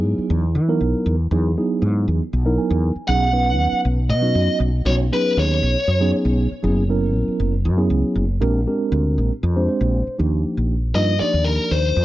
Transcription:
0.00 0.44 F#3 medium
0.00 0.44 B3 medium
0.00 0.44 D#4 medium
0.00 0.44 E4 medium
0.00 0.44 G#4 medium
0.05 0.17 G#2 medium
0.18 muted fretless electric bass stroke soft
0.30 0.56 E2 medium
0.55 0.79 E3 medium
0.68 1.14 F#3 medium
0.68 1.14 B3 medium
0.68 1.14 D#4 medium
0.68 1.15 E4 medium
0.68 1.15 A#4 loud
0.81 0.93 B1 medium
1.06 1.30 E2 medium
1.31 1.55 E2 medium
1.31 1.50 F#3 medium
1.31 1.50 B3 medium
1.31 1.50 D#4 medium
1.31 1.50 E4 medium
1.31 1.51 G#4 loud
1.57 2.21 F#3 medium
1.57 2.21 B3 medium
1.57 2.22 D#4 medium
1.57 2.22 E4 medium
1.57 2.22 G#4 medium
1.82 2.06 G#2 medium
2.08 2.20 E2 medium
2.33 2.57 B1 medium
2.45 2.91 F#3 medium
2.45 2.91 B3 medium
2.45 2.91 D#4 medium
2.45 2.91 E4 medium
2.45 2.92 A#4 loud
2.58 3.05 G#5 medium
2.70 2.94 E2 medium
2.96 muted fretless electric bass stroke soft
3.08 3.58 B1 loud
3.08 3.27 F#3 medium
3.08 3.27 B3 medium
3.08 3.27 C#4 medium
3.08 3.27 D#4 medium
3.08 3.27 G#4 medium
3.08 3.80 F#5 loud
3.32 3.98 F#3 medium
3.32 3.98 B3 medium
3.32 3.98 C#4 medium
3.32 3.98 D#4 medium
3.32 3.98 B4 medium
3.58 3.71 D#2 medium
3.72 muted fretless electric bass stroke soft
3.85 4.11 B1 medium
4.09 4.33 B2 medium
4.09 4.57 D#5 loud
4.21 4.68 F#3 medium
4.21 4.68 B3 medium
4.21 4.69 C#4 medium
4.21 4.69 D#4 medium
4.21 4.69 F#4 medium
4.35 4.47 F#2 medium
4.60 4.84 B1 medium
4.85 5.09 B1 medium
4.85 5.04 F#3 medium
4.85 5.04 B3 medium
4.85 5.04 C#4 medium
4.85 5.04 D#4 medium
4.85 5.05 F#4 medium
4.85 4.93 C#5 loud
5.12 5.76 F#3 medium
5.12 5.76 B3 medium
5.12 5.76 C#4 medium
5.12 5.76 D#4 medium
5.12 5.76 G#4 medium
5.12 5.36 B4 medium
5.37 5.61 D#2 medium
5.37 6.10 C#5 medium
5.63 5.74 B1 medium
5.87 6.11 F#2 medium
6.00 6.46 F#3 medium
6.00 6.46 B3 medium
6.00 6.46 C#4 medium
6.00 6.47 D#4 medium
6.00 6.47 G#4 loud
6.25 6.49 B1 medium
6.51 muted fretless electric bass stroke soft
6.63 7.15 F#1 medium
6.63 6.82 F#3 medium
6.63 6.82 B3 medium
6.63 6.82 C#4 medium
6.63 6.82 E4 medium
6.63 6.82 G#4 loud
6.89 7.53 F#3 medium
6.89 7.54 B3 medium
6.89 7.54 C#4 medium
6.89 7.54 E4 medium
6.89 7.54 A#4 loud
7.15 7.26 A#1 medium
7.28 muted fretless electric bass stroke soft
7.40 7.67 F#1 medium
7.65 7.89 F#2 medium
7.77 8.23 F#3 loud
7.77 8.24 B3 medium
7.77 8.24 C#4 medium
7.77 8.24 E4 medium
7.77 8.24 G#4 loud
7.90 8.02 C#2 medium
8.15 8.39 F#1 medium
8.41 8.65 A#1 loud
8.41 8.59 G#3 medium
8.41 8.60 C4 medium
8.41 8.60 D4 medium
8.41 8.60 G4 medium
8.41 8.60 A#4 loud
8.67 9.31 G#3 medium
8.67 9.31 C4 medium
8.67 9.31 D4 medium
8.67 9.31 G4 medium
8.67 9.31 A#4 medium
8.92 9.16 D2 medium
9.18 9.30 A#1 medium
9.43 9.67 F2 medium
9.56 10.02 G#3 medium
9.56 10.02 C4 medium
9.56 10.02 D4 medium
9.56 10.02 G4 medium
9.56 9.68 C5 loud
9.69 10.16 C5 medium
9.81 10.04 A#1 medium
10.07 muted fretless electric bass stroke soft
10.18 10.43 D#2 medium
10.18 10.74 F3 medium
10.18 10.74 A#3 medium
10.18 10.74 D4 medium
10.18 10.74 D#4 medium
10.18 10.74 G4 medium
10.57 10.93 A#1 medium
10.95 11.19 G2 medium
10.95 11.13 F3 medium
10.95 11.13 A#3 medium
10.95 11.13 D4 medium
10.95 11.14 D#4 medium
10.95 11.14 F4 medium
10.95 11.20 D#5 medium
11.20 11.94 F3 medium
11.20 11.94 A#3 medium
11.20 11.94 D4 medium
11.20 11.95 D#4 medium
11.20 11.94 G4 medium
11.20 11.45 D5 medium
11.20 muted fretless electric bass stroke soft
11.34 11.57 D#2 medium
11.44 11.70 A#4 medium
11.71 11.95 D#2 medium
11.71 12.04 C5 medium
11.96 12.04 F2 medium

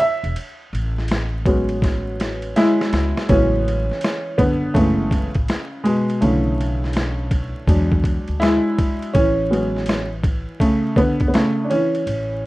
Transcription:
0.00 0.34 E5 loud
0.00 ride medium
0.23 0.34 E1 medium
0.23 ride soft
0.36 ride medium
0.73 2.52 A1 loud
0.73 ride medium
0.98 snare soft
1.08 snare loud
1.08 hi-hat pedal medium
1.08 ride medium
1.46 3.25 F#3 medium
1.46 2.55 G#3 medium
1.46 3.25 B3 medium
1.46 3.25 C#4 medium
1.46 kick loud
1.46 ride medium
1.69 ride soft
1.82 kick loud
1.82 snare medium
1.82 ride medium
2.20 snare medium
2.20 ride medium
2.42 ride soft
2.56 3.26 G#3 medium
2.56 3.31 E4 loud
2.56 snare medium
2.56 hi-hat pedal medium
2.56 ride medium
2.81 snare medium
2.92 3.12 C#2 medium
2.92 snare loud
2.92 ride medium
3.17 snare medium
3.29 3.89 A1 loud
3.29 3.82 C#3 medium
3.29 4.36 E3 medium
3.29 3.82 F#3 soft
3.29 3.82 G#3 soft
3.29 3.82 B3 medium
3.29 4.42 C#4 medium
3.29 kick loud
3.29 ride medium
3.68 ride medium
3.91 snare soft
4.01 snare loud
4.01 hi-hat pedal medium
4.01 ride medium
4.38 4.68 F#1 medium
4.38 4.73 D3 medium
4.38 4.74 B3 medium
4.38 kick medium
4.38 ride medium
4.74 5.24 F#1 loud
4.74 5.82 C#3 medium
4.74 5.28 E3 medium
4.74 5.28 G#3 soft
4.74 5.28 A3 medium
4.74 5.28 B3 medium
4.74 kick medium
4.74 ride medium
5.11 kick medium
5.11 ride medium
5.35 5.46 A1 medium
5.35 kick medium
5.35 ride soft
5.48 snare loud
5.48 hi-hat pedal medium
5.48 ride medium
5.84 6.20 B2 medium
5.84 6.22 G#3 medium
5.84 ride medium
6.10 ride soft
6.21 7.51 B1 loud
6.21 7.28 C#3 medium
6.21 7.64 D3 medium
6.21 7.64 E3 soft
6.21 7.64 A3 medium
6.21 7.65 C#4 medium
6.21 ride medium
6.61 ride medium
6.84 snare soft
6.93 snare loud
6.93 hi-hat pedal soft
6.93 ride medium
7.31 kick medium
7.31 ride medium
7.67 8.17 E2 loud
7.67 9.10 F#3 medium
7.67 8.40 G#3 soft
7.67 9.11 D4 medium
7.67 kick medium
7.67 ride medium
7.92 kick medium
8.04 kick medium
8.04 ride medium
8.28 8.58 D2 medium
8.28 ride soft
8.40 9.11 G#3 medium
8.40 9.10 E4 loud
8.40 snare loud
8.40 hi-hat pedal medium
8.40 ride medium
8.79 kick medium
8.79 ride medium
9.02 ride soft
9.13 10.44 A1 loud
9.13 10.57 E3 medium
9.13 9.50 C#4 medium
9.13 kick loud
9.13 ride medium
9.50 10.03 F#3 medium
9.50 10.04 G#3 soft
9.50 10.04 B3 soft
9.50 10.04 C#4 medium
9.50 ride medium
9.76 snare soft
9.86 snare loud
9.86 hi-hat pedal medium
9.86 ride medium
10.24 kick loud
10.24 ride medium
10.60 10.95 C#3 medium
10.60 10.98 A3 medium
10.60 kick medium
10.60 ride medium
10.96 11.27 D3 medium
10.96 11.27 B3 medium
10.96 kick medium
10.96 ride medium
11.20 11.31 F#1 medium
11.20 kick medium
11.20 ride soft
11.28 11.34 B3 medium
11.34 11.64 C#3 medium
11.34 11.67 A3 medium
11.34 snare loud
11.34 hi-hat pedal medium
11.34 ride medium
11.64 11.70 D4 medium
11.70 12.46 E3 medium
11.70 12.46 C#4 medium
11.70 ride medium
11.95 ride soft
12.07 12.46 A1 loud
12.07 ride medium

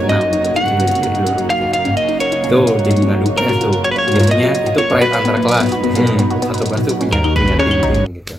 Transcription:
0.00 5.21 C#3 medium
0.00 3.34 F#3 medium
0.00 5.21 A#3 medium
0.00 3.34 D#4 medium
0.00 7.09 F#4 medium
0.09 0.15 C#4 medium
0.09 0.56 D#5 medium
0.09 closed hi-hat soft
0.21 closed hi-hat soft
0.33 0.42 D#4 medium
0.33 closed hi-hat medium
0.45 0.54 A#4 medium
0.45 closed hi-hat soft
0.56 0.65 D#4 medium
0.56 1.46 F#5 loud
0.56 closed hi-hat soft
0.68 0.74 C#4 medium
0.68 closed hi-hat soft
0.80 closed hi-hat medium
0.88 closed hi-hat medium
0.91 1.01 D#4 medium
0.91 closed hi-hat soft
0.95 closed hi-hat medium
1.03 1.12 A#4 medium
1.03 closed hi-hat soft
1.15 1.24 D#4 medium
1.15 closed hi-hat soft
1.27 1.32 C#4 medium
1.27 closed hi-hat medium
1.38 closed hi-hat soft
1.50 1.59 D#4 medium
1.50 1.72 F5 loud
1.50 closed hi-hat soft
1.62 1.71 A#4 medium
1.73 1.83 D#4 medium
1.73 1.95 F5 medium
1.73 closed hi-hat medium
1.85 1.91 C#4 medium
1.85 closed hi-hat soft
1.97 2.20 D#5 medium
1.97 closed hi-hat soft
2.09 2.18 D#4 medium
2.09 closed hi-hat soft
2.20 2.30 A#4 medium
2.20 3.10 C#5 medium
2.20 closed hi-hat medium
2.32 2.41 D#4 medium
2.32 closed hi-hat medium
2.44 2.49 C#4 medium
2.44 closed hi-hat soft
2.67 2.76 D#4 medium
2.67 closed hi-hat medium
2.79 2.88 A#4 medium
2.79 closed hi-hat soft
2.85 closed hi-hat soft
2.91 3.00 D#4 medium
2.91 closed hi-hat soft
2.97 closed hi-hat soft
3.02 3.08 C#4 medium
3.02 closed hi-hat soft
3.26 3.35 D#4 medium
3.26 closed hi-hat soft
3.37 7.09 F#3 medium
3.37 5.23 F4 medium
3.37 3.81 A#4 loud
3.37 3.47 C#5 medium
3.37 closed hi-hat soft
3.49 3.58 F#4 medium
3.49 closed hi-hat soft
3.61 3.67 F4 medium
3.61 closed hi-hat medium
3.73 closed hi-hat soft
3.84 3.94 F#4 medium
3.84 3.91 C#5 medium
3.84 closed hi-hat soft
3.91 3.98 B4 medium
3.96 4.05 C#5 medium
3.96 4.29 C#5 medium
3.96 closed hi-hat soft
4.08 4.17 F#4 medium
4.08 closed hi-hat soft
4.12 closed hi-hat soft
4.16 closed hi-hat medium
4.20 4.25 F4 medium
4.20 closed hi-hat medium
4.23 closed hi-hat medium
4.27 closed hi-hat medium
4.31 4.78 D#5 loud
4.31 closed hi-hat medium
4.43 4.52 F#4 medium
4.43 closed hi-hat soft
4.55 4.64 C#5 medium
4.55 closed hi-hat medium
4.66 4.76 F#4 medium
4.66 closed hi-hat medium
4.78 4.84 F4 medium
4.78 5.01 C#5 loud
4.78 closed hi-hat soft
4.90 closed hi-hat soft
5.02 5.11 F#4 medium
5.02 6.62 B4 medium
5.02 closed hi-hat medium
5.13 5.23 C#5 medium
5.13 closed hi-hat soft
5.25 7.11 A#2 medium
5.25 7.11 B2 medium
5.25 5.34 B3 medium
5.25 7.11 D#4 medium
5.25 closed hi-hat medium
5.37 5.42 A#3 medium
5.37 closed hi-hat soft
5.43 closed hi-hat soft
5.48 closed hi-hat medium
5.51 closed hi-hat medium
5.54 closed hi-hat medium
5.57 closed hi-hat soft
5.60 5.69 B3 medium
5.60 closed hi-hat medium
5.63 closed hi-hat soft
5.66 closed hi-hat soft
5.69 closed hi-hat soft
5.72 5.81 F#4 medium
5.72 closed hi-hat soft
5.84 5.93 B3 medium
5.84 closed hi-hat soft
5.95 6.01 A#3 medium
5.95 closed hi-hat medium
6.07 closed hi-hat medium
6.19 6.28 B3 medium
6.19 closed hi-hat soft
6.31 6.40 F#4 medium
6.31 closed hi-hat soft
6.42 6.48 B3 loud
6.42 closed hi-hat medium
6.54 6.63 B4 medium
6.54 closed hi-hat soft
6.58 closed hi-hat soft
6.62 closed hi-hat soft
6.66 closed hi-hat soft
6.70 closed hi-hat soft
6.73 closed hi-hat soft
6.77 6.83 B2 medium
6.77 closed hi-hat soft
6.89 closed hi-hat medium
7.01 7.06 C#4 medium
7.01 closed hi-hat soft
7.13 8.00 D#2 loud
7.13 8.07 C#3 medium
7.13 8.07 F#3 medium
7.13 8.07 C#4 medium
7.13 8.07 D#4 medium
7.13 8.07 F#4 medium
7.13 7.34 A#4 loud
7.13 closed hi-hat medium
7.24 7.33 D#4 medium
7.24 closed hi-hat soft
7.24 claves medium
7.36 7.59 B4 loud
7.36 kick loud
7.36 closed hi-hat loud
7.48 closed hi-hat medium
7.59 7.69 C#4 loud
7.59 8.06 C#5 loud
7.59 cross-stick loud
7.59 closed hi-hat medium
7.71 closed hi-hat soft
7.71 claves medium
7.83 7.92 D#4 medium
7.83 kick loud
7.83 closed hi-hat loud
7.95 closed hi-hat medium

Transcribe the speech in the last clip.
B6 langsung Iya, beli, iya, beli peluru gitu kan. Itu jadi ngadu PS tuh. Biasanya itu pride antar kelas biasanya Hmm. satu kelas tuh punya punya tim-tim gitu.